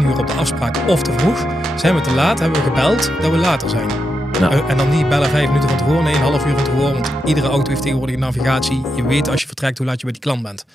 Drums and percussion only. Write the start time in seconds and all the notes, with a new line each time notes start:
0.30 clap
0.75 clap
1.20 clap
1.65 clap
2.10 clap
2.55 clap
2.99 clap
3.45 clap
3.90 clap
4.35 clap
4.80 clap
5.25 clap
5.69 clap
6.15 clap
6.59 clap
7.05 clap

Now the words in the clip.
uur op de afspraak of te vroeg. Zijn we te laat, hebben we gebeld dat we later zijn. Ja. Uh, en dan niet bellen vijf minuten van tevoren, nee, een half uur van tevoren. Want iedere auto heeft tegenwoordig een navigatie. Je weet als je vertrekt hoe laat je bij die klant bent.